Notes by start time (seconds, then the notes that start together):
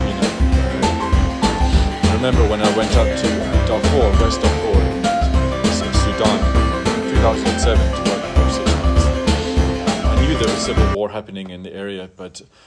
Already playing: A3 C4 C5
0.10 F2 C3 C4 F4 C5, muted upright bass stroke, ride
0.22 A1 F2 D3 A3 C4 F4 C5, snare, ride
0.39 D2 F2 C3 C4 F4 C5, kick, ride
0.52 C2 C3 E3 G3 C4 E4 C5, kick, ride
0.69 C2 C3 G3 C4 E4 C5, ride
0.82 E2 C3 G3 A3 C4 E4 C5 A5, snare, ride
0.99 E2 C3 G3 C4 E4 C5 C6, snare, ride
1.12 F1 F2 C3 F3 A3 C4 F4 C5, kick, ride
1.30 F2 C3 C4 F4 C5, ride
1.42 A1 F2 D3 A3 C4 F4 C5 A5, snare, ride
1.59 F2 C3 C4 F4 C5 G5, kick, ride
1.72 G1 G2 D3 G3 D4 G4 B4, kick, ride
1.89 G2 D3 D4 G4 B4, muted upright bass stroke, ride
2.02 F2 G2 E3 G3 D4 G4 B4, snare, ride
2.19 G2 D3 D4 G4 B4, muted upright bass stroke, ride
2.32 D2 G2 D3 G3 D4 G4 B4, kick, ride
2.49 G2 D3 D4 G4 B4, muted upright bass stroke, ride
2.62 B1 G2 E3 G3 D4 G4 B4 G5, snare, ride
2.80 B1 G2 D3 D4 G4 B4 E5, snare
2.89 C3 E3 G3 C4 E4 C5, kick, snare
2.94 C2 G3 C5, crash
3.09 C2 C3 G3 C4 E4 C5 D5, ride
3.22 E2 C3 G3 A3 C4 E4 C5, snare, ride
3.40 C2 C3 G3 C4 E4 C5 E5, snare, ride
3.52 G2 C3 E3 G3 C4 E4 C5 D5, kick, ride
3.69 C3 G3 C4 E4 C5, muted upright bass stroke, ride
3.82 E2 C3 G3 A3 C4 E4 C5 E5, snare, ride
4.00 C3 G3 C4 E4 C5 D5, muted upright bass stroke, kick, ride
4.13 F1 F2 C3 F3 A3 C4 F4 C5 D5, kick, ride
4.30 F2 C3 C4 F4 C5, ride
4.43 D2 F2 D3 A3 C4 F4 A4 C5, snare, ride
4.60 F2 C3 C4 F4 C5, muted upright bass stroke, ride
4.73 C2 F2 C3 F3 A3 C4 F4 C5, kick, ride
4.91 F2 C3 C4 F4 C5, muted upright bass stroke, ride
5.03 A1 F2 D3 A3 C4 F4 C5 F5, snare, ride
5.21 A#1 F2 C3 C4 F4 C5 E5, kick, ride
5.33 C2 C3 E3 G3 C4 E4 C5, kick, ride
5.50 C3 G3 C4 E4 C5 D5, ride
5.63 E2 C3 G3 A3 C4 E4 C5, snare, ride
5.81 C2 C3 G3 C4 E4 C5 E5, snare, ride
5.93 G2 C3 E3 G3 C4 E4 C5 D5, kick, ride
6.11 C3 G3 C4 E4 C5, muted upright bass stroke, ride
6.24 A#2 C3 G3 A3 C4 E4 C5 E5, snare, ride
6.42 C3 G3 C4 E4 C5 D5, muted upright bass stroke, kick, ride
6.55 A2 C3 E3 G3 C4 E4 C5 D5, kick, ride
6.72 C3 G3 C4 E4 C5, muted upright bass stroke, ride
6.84 A#2 C3 G3 A3 C4 E4 A4 C5, snare, ride
7.02 C3 G3 C4 E4 C5, muted upright bass stroke, ride
7.14 G2 C3 E3 G3 C4 E4 C5, kick, ride
7.32 C3 G3 C4 E4 C5, muted upright bass stroke, ride
7.44 E2 C3 G3 A3 C4 E4 C5 G5, snare, ride
7.62 A#1 C3 G3 C4 E4 C5 E5, kick, ride
7.74 F1 F2 C3 F3 A3 C4 F4 C5, kick, ride
7.92 F1 F2 C3 C4 F4 C5 D5, ride
8.04 A1 F2 D3 A3 C4 F4 C5, snare, ride
8.23 F1 F2 C3 C4 F4 C5 E5, ride
8.35 C2 F2 C3 F3 A3 C4 F4 C5 D5, kick, ride
8.52 F2 C3 C4 F4 C5, ride
8.65 D2 F2 D3 A3 C4 F4 C5 E5, snare, ride
8.83 F2 C3 C4 F4 C5 D5, muted upright bass stroke, kick, ride
8.95 D2 F2 C3 F3 A3 C4 F4 C5 D5, kick, ride
9.13 F2 C3 C4 F4 C5, ride
9.26 D2 F2 D3 A3 C4 F4 A4 C5, snare, ride
9.43 F2 C3 C4 F4 C5, muted upright bass stroke, ride
9.56 C2 F2 C3 F3 A3 C4 F4 C5, kick, ride
9.73 F2 C3 C4 F4 C5, muted upright bass stroke, ride
9.86 A1 F2 D3 A3 C4 F4 C5 E5, snare, ride
10.04 D2 F2 C3 C4 F4 C5 D5, kick, ride
10.16 C2 C3 E3 G3 C4 E4 C5, kick, ride
10.34 C2 C3 G3 C4 E4 C5 D5, ride
10.46 E2 C3 G3 A3 C4 E4 C5, snare, ride
10.64 C2 C3 G3 C4 E4 C5 E5, ride
10.77 G2 C3 E3 G3 C4 E4 C5 D5, kick, ride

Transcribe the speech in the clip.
You know, if, uh, if you remember when I went up to uh, Darfur, West Darfur in uh, Sudan in 2007 to work for six months, um, I knew there was civil war happening in the area, but